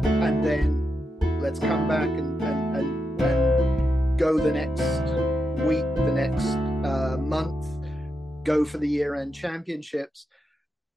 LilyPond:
<<
  \new Staff \with { instrumentName = "Nylon-string guitar" } { \time 4/4 \key d \mixolydian \tempo 4 = 76 <d a e' fis' a'>8 <e' fis' a'>4 <e' fis' a'>8 <d a e' fis' a'>8 <e' fis' a'>8 <a e' fis' a'>8 <e' fis' a'>8 | <c e g c' e' c''>8 <g c' e' c''>4 <g c' e' c''>8 <c e g c' e' c''>8 <g c' e' c''>8 <g c' e' c''>8 <g c' e' c''>8 | <d a e' fis' a'>1 | }
  \new Staff \with { instrumentName = "Upright bass" } { \clef bass \time 4/4 \key d \mixolydian d,8. d,8 r16 e,2~ e,8 | c,8. c,8 r16 d,2 c,8 | d,1 | }
>>